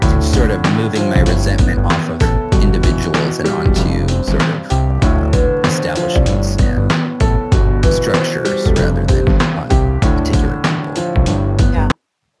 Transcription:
0.02 0.46 D2 loud
0.02 1.26 A2 medium
0.02 kick loud
0.02 closed hi-hat loud
0.02 sleigh bells medium
0.33 1.28 D3 medium
0.33 kick loud
0.33 closed hi-hat medium
0.33 sleigh bells medium
0.64 snare loud
0.64 clap medium
0.64 closed hi-hat medium
0.64 sleigh bells medium
0.96 1.28 F3 medium
0.96 closed hi-hat medium
0.96 sleigh bells medium
1.16 1.26 C2 medium
1.16 kick medium
1.26 1.71 G1 loud
1.26 2.53 A2 medium
1.26 closed hi-hat loud
1.26 sleigh bells medium
1.58 2.53 B3 medium
1.58 kick medium
1.58 closed hi-hat medium
1.58 sleigh bells medium
1.77 1.88 G1 medium
1.90 snare loud
1.90 clap loud
1.90 closed hi-hat medium
1.90 sleigh bells soft
2.20 2.37 A1 loud
2.20 2.52 A4 medium
2.20 kick loud
2.20 closed hi-hat medium
2.20 sleigh bells medium
2.52 2.96 G1 loud
2.52 3.77 B2 medium
2.52 kick loud
2.52 closed hi-hat loud
2.52 sleigh bells medium
2.83 3.77 E3 medium
2.83 kick medium
2.83 closed hi-hat medium
2.83 sleigh bells medium
3.02 closed hi-hat medium
3.14 snare loud
3.14 clap medium
3.14 closed hi-hat medium
3.14 sleigh bells medium
3.44 3.76 G3 loud
3.44 closed hi-hat medium
3.44 sleigh bells medium
3.66 3.76 E1 medium
3.66 kick medium
3.76 4.21 F1 loud
3.76 5.02 G2 medium
3.76 closed hi-hat loud
3.76 sleigh bells medium
4.08 5.02 C4 medium
4.08 closed hi-hat medium
4.08 sleigh bells medium
4.27 4.38 G1 medium
4.27 snare soft
4.39 snare loud
4.39 clap medium
4.39 closed hi-hat medium
4.39 sleigh bells soft
4.70 4.99 C2 medium
4.70 5.02 G4 medium
4.70 closed hi-hat medium
4.70 sleigh bells medium
5.02 5.46 D2 loud
5.02 6.26 A2 medium
5.02 kick loud
5.02 closed hi-hat loud
5.02 sleigh bells medium
5.33 6.28 D3 medium
5.33 5.62 B4 medium
5.33 kick medium
5.33 closed hi-hat medium
5.33 sleigh bells medium
5.64 snare loud
5.64 clap medium
5.64 closed hi-hat medium
5.64 sleigh bells medium
5.95 6.28 F3 loud
5.95 closed hi-hat medium
5.95 sleigh bells medium
6.14 6.26 C2 medium
6.14 6.42 D5 medium
6.14 kick medium
6.26 6.71 G1 loud
6.26 7.52 A2 medium
6.26 closed hi-hat loud
6.26 sleigh bells medium
6.58 7.53 B3 medium
6.58 kick loud
6.58 closed hi-hat medium
6.58 sleigh bells medium
6.77 6.88 G1 medium
6.90 snare loud
6.90 clap medium
6.90 closed hi-hat medium
6.90 sleigh bells soft
7.20 7.37 A1 medium
7.20 7.52 A4 medium
7.20 kick loud
7.20 closed hi-hat medium
7.20 sleigh bells medium
7.51 7.96 G1 loud
7.51 8.77 B2 medium
7.51 kick loud
7.51 closed hi-hat loud
7.51 sleigh bells medium
7.83 8.77 E3 medium
7.83 8.12 B4 medium
7.83 kick medium
7.83 closed hi-hat medium
7.83 sleigh bells medium
8.14 snare loud
8.14 clap medium
8.14 closed hi-hat medium
8.14 sleigh bells medium
8.45 8.77 G3 loud
8.45 closed hi-hat medium
8.45 sleigh bells medium
8.64 8.76 E1 medium
8.64 8.76 A4 medium
8.64 kick medium
8.76 9.21 F1 loud
8.76 10.02 G2 medium
8.76 closed hi-hat loud
8.76 sleigh bells medium
9.08 10.02 C4 medium
9.08 9.26 G4 medium
9.08 kick loud
9.08 closed hi-hat medium
9.08 sleigh bells medium
9.27 9.38 G1 medium
9.27 kick medium
9.27 snare soft
9.39 snare loud
9.39 clap medium
9.39 closed hi-hat medium
9.39 sleigh bells soft
9.70 9.98 C2 loud
9.70 10.02 G4 medium
9.70 kick loud
9.70 closed hi-hat medium
9.70 sleigh bells medium
10.02 10.46 D2 loud
10.02 11.26 A2 medium
10.02 kick loud
10.02 closed hi-hat loud
10.02 sleigh bells medium
10.33 11.28 D3 medium
10.33 kick loud
10.33 closed hi-hat medium
10.33 sleigh bells medium
10.64 snare loud
10.64 clap medium
10.64 closed hi-hat medium
10.64 sleigh bells medium
10.96 11.28 F3 loud
10.96 closed hi-hat medium
10.96 sleigh bells medium
11.16 11.26 C2 medium
11.16 kick medium
11.26 11.71 G1 loud
11.26 11.92 A2 medium
11.26 closed hi-hat loud
11.26 sleigh bells medium
11.58 11.92 B3 medium
11.58 kick medium
11.58 closed hi-hat medium
11.58 sleigh bells medium
11.77 11.88 G1 medium

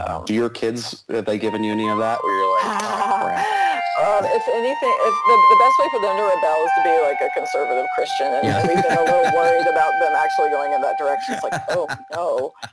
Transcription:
1.45 1.85 A#5 medium
1.84 1.99 C6 medium
1.98 2.23 D6 medium
2.23 2.63 C6 medium
2.61 2.74 A#5 medium
2.74 2.80 A5 medium
2.98 3.47 G5 medium
3.49 3.75 G5 medium
3.73 4.13 F5 medium
4.11 4.22 G5 medium
4.23 4.49 A5 medium
4.48 4.84 A#5 medium
4.85 4.97 C6 medium
4.98 5.23 D6 loud
5.23 5.76 C6 medium
5.78 6.08 A#5 medium
6.06 6.68 A5 medium
6.66 7.00 G5 medium
6.98 8.07 F#5 medium
8.08 11.58 G5 medium

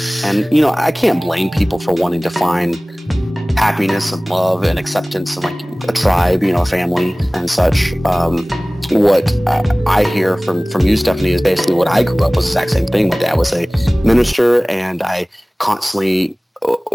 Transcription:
0.00 1.51 B2 medium
0.00 1.53 B3 medium
0.00 1.55 E4 medium
0.00 1.56 A4 medium
0.42 0.77 D5 medium
0.81 1.04 E5 medium
1.06 1.18 G5 medium
1.20 1.55 A5 medium
1.51 3.05 E3 medium
1.51 3.07 D4 medium
1.57 3.08 F#4 medium
1.57 kick loud
1.57 closed hi-hat medium
1.62 3.10 G4 medium
1.97 closed hi-hat medium
2.22 closed hi-hat soft
2.34 cross-stick loud
2.34 closed hi-hat medium
2.73 closed hi-hat medium
2.98 closed hi-hat soft
3.06 4.59 A2 medium
3.06 4.60 E3 medium
3.06 4.61 B3 medium
3.10 4.62 C#4 medium
3.10 4.63 F#4 medium
3.10 kick medium
3.10 closed hi-hat medium
3.16 4.64 G4 medium
3.36 cross-stick soft
3.49 kick medium
3.49 closed hi-hat medium
3.89 cross-stick loud
3.89 closed hi-hat medium
4.26 closed hi-hat medium
4.62 5.79 D3 medium
4.62 5.80 C#4 medium
4.62 5.80 E4 medium
4.62 kick loud
4.62 closed hi-hat medium
4.68 5.81 F#4 medium
5.04 closed hi-hat medium
5.29 closed hi-hat soft
5.42 cross-stick loud
5.42 closed hi-hat medium
5.76 7.66 B2 medium
5.76 7.68 B3 medium
5.81 7.70 E4 medium
5.81 closed hi-hat medium
5.86 7.71 A4 medium
6.03 kick medium
6.03 closed hi-hat soft
6.18 kick medium
6.18 closed hi-hat medium
6.44 cross-stick soft
6.57 kick medium
6.57 closed hi-hat soft
6.96 cross-stick loud
6.96 closed hi-hat medium
7.20 kick medium
7.34 closed hi-hat medium
7.59 kick medium
7.59 closed hi-hat soft
7.69 8.31 E1 loud
7.69 9.21 E3 medium
7.69 9.23 D4 medium
7.69 kick loud
7.73 9.25 F#4 medium
7.73 closed hi-hat medium
7.79 9.26 G4 medium
8.12 closed hi-hat medium
8.37 closed hi-hat soft
8.49 8.84 B1 medium
8.49 cross-stick loud
8.49 closed hi-hat medium
8.89 9.81 B4 medium
8.89 closed hi-hat medium
9.14 closed hi-hat soft
9.22 10.75 A2 medium
9.22 10.76 G3 medium
9.26 9.61 A1 loud
9.26 10.77 B3 medium
9.26 10.79 C#4 medium
9.26 kick medium
9.26 closed hi-hat medium
9.32 10.80 F#4 medium
9.52 cross-stick soft
9.65 10.00 A1 loud
9.65 kick loud
9.65 closed hi-hat medium
9.80 10.58 A4 medium
10.04 cross-stick loud
10.04 closed hi-hat medium
10.42 closed hi-hat medium
10.56 10.79 G4 medium
10.78 11.15 D2 loud
10.78 11.94 D3 medium
10.78 11.95 C#4 medium
10.78 11.95 E4 medium
10.78 kick loud
10.78 closed hi-hat medium
10.82 11.34 F#4 medium
10.82 11.97 F#4 medium
11.18 11.41 C#2 loud
11.18 closed hi-hat medium
11.33 11.58 A4 medium
11.45 closed hi-hat soft
11.57 11.97 B4 medium
11.57 cross-stick loud
11.57 closed hi-hat medium
11.89 13.81 B2 medium
11.89 13.82 B3 medium
11.95 12.54 B1 loud
11.95 13.84 E4 medium
11.95 12.32 B4 medium
11.95 closed hi-hat medium
12.00 13.86 A4 medium
12.19 kick medium
12.19 closed hi-hat soft
12.33 12.74 A4 loud
12.33 kick loud
12.33 closed hi-hat medium
12.59 muted upright bass stroke soft
12.59 cross-stick soft
12.72 13.07 B1 medium
12.72 13.46 C#5 loud
12.72 kick loud
12.72 closed hi-hat medium
13.12 cross-stick loud
13.12 closed hi-hat medium
13.35 kick medium
13.50 closed hi-hat medium
13.74 13.86 D#2 medium
13.74 kick medium
13.81 14.33 E3 medium
13.81 14.33 D4 medium
13.87 14.33 E1 loud
13.87 14.33 F#4 medium
13.87 kick loud
13.87 closed hi-hat medium
13.92 14.33 G4 medium
14.27 closed hi-hat medium

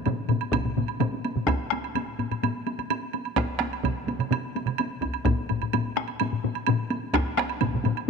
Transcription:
0.06 taiko low-mid medium
0.06 taiko mid medium
0.06 taiko high medium
0.06 high woodblock soft
0.19 taiko high soft
0.28 taiko low-mid medium
0.28 taiko mid medium
0.28 taiko high medium
0.28 high woodblock soft
0.41 taiko high soft
0.41 high woodblock soft
0.52 taiko loud
0.52 taiko low-mid medium
0.52 taiko mid medium
0.52 taiko high medium
0.52 high woodblock medium
0.65 taiko low-mid medium
0.65 taiko mid medium
0.65 taiko high soft
0.76 taiko low-mid medium
0.76 taiko mid medium
0.76 taiko high medium
0.88 taiko high soft
0.88 high woodblock soft
1.00 taiko low-mid medium
1.00 taiko mid loud
1.00 taiko high medium
1.00 high woodblock soft
1.13 taiko high soft
1.24 taiko high medium
1.24 high woodblock soft
1.35 taiko low-mid medium
1.35 taiko mid medium
1.35 taiko high soft
1.47 taiko rim medium
1.47 taiko loud
1.47 taiko high medium
1.47 high woodblock soft
1.71 taiko rim medium
1.71 taiko high soft
1.71 high woodblock soft
1.84 taiko high soft
1.84 high woodblock soft
1.95 taiko low-mid medium
1.95 taiko high medium
1.95 high woodblock soft
2.08 taiko high soft
2.19 taiko low-mid medium
2.19 taiko high soft
2.19 high woodblock soft
2.31 taiko low-mid medium
2.31 taiko high soft
2.31 high woodblock soft
2.43 taiko low-mid medium
2.43 taiko high medium
2.43 high woodblock soft
2.56 taiko high soft
2.66 taiko high medium
2.66 high woodblock soft
2.79 taiko low-mid medium
2.79 taiko high soft
2.79 high woodblock soft
2.90 taiko high medium
2.90 high woodblock medium
3.02 taiko high soft
3.13 taiko high soft
3.13 high woodblock soft
3.25 taiko high soft
3.25 high woodblock soft
3.36 taiko rim medium
3.36 taiko loud
3.36 taiko high medium
3.36 high woodblock soft
3.60 taiko rim medium
3.60 taiko high medium
3.60 high woodblock soft
3.72 taiko high soft
3.72 high woodblock soft
3.84 taiko medium
3.84 taiko mid medium
3.84 taiko high medium
3.84 high woodblock soft
3.97 taiko high soft
4.07 taiko mid medium
4.07 taiko high soft
4.07 high woodblock soft
4.19 taiko mid medium
4.19 taiko high soft
4.19 high woodblock soft
4.31 taiko mid loud
4.31 taiko high medium
4.31 high woodblock medium
4.43 taiko high soft
4.55 taiko high medium
4.55 high woodblock soft
4.66 taiko mid medium
4.66 taiko high soft
4.66 high woodblock soft
4.78 taiko high medium
4.78 high woodblock medium
4.91 taiko high soft
5.02 taiko medium
5.02 taiko high soft
5.02 high woodblock soft
5.14 taiko high soft
5.14 high woodblock soft
5.25 taiko loud
5.25 taiko low-mid medium
5.25 taiko high medium
5.25 high woodblock soft
5.49 taiko low-mid medium
5.49 taiko high soft
5.49 high woodblock soft
5.62 taiko low-mid medium
5.62 taiko high soft
5.62 high woodblock soft
5.73 taiko low-mid loud
5.73 taiko high medium
5.73 high woodblock medium
5.85 taiko high soft
5.96 taiko rim medium
5.96 taiko high medium
5.96 high woodblock soft
6.08 taiko high soft
6.08 high woodblock soft
6.20 taiko low-mid medium
6.20 taiko high medium
6.20 high woodblock medium
6.33 taiko low-mid medium
6.33 taiko high soft
6.44 taiko low-mid loud
6.44 taiko high medium
6.55 taiko high soft
6.55 high woodblock soft
6.66 taiko low-mid loud
6.66 taiko high medium
6.66 high woodblock medium
6.79 taiko high soft
6.90 taiko high medium
6.90 high woodblock soft
7.03 taiko high soft
7.14 taiko rim medium
7.14 taiko loud
7.14 taiko high medium
7.14 high woodblock medium
7.37 taiko rim medium
7.37 taiko high medium
7.37 high woodblock soft
7.49 taiko high soft
7.49 high woodblock soft
7.61 taiko medium
7.61 taiko low-mid medium
7.61 taiko mid medium
7.61 taiko high medium
7.61 high woodblock soft
7.72 taiko low-mid medium
7.72 taiko mid medium
7.72 taiko high soft
7.84 taiko low-mid loud
7.84 taiko mid medium
7.84 taiko high medium
7.84 high woodblock soft
7.96 taiko high soft
7.96 high woodblock soft

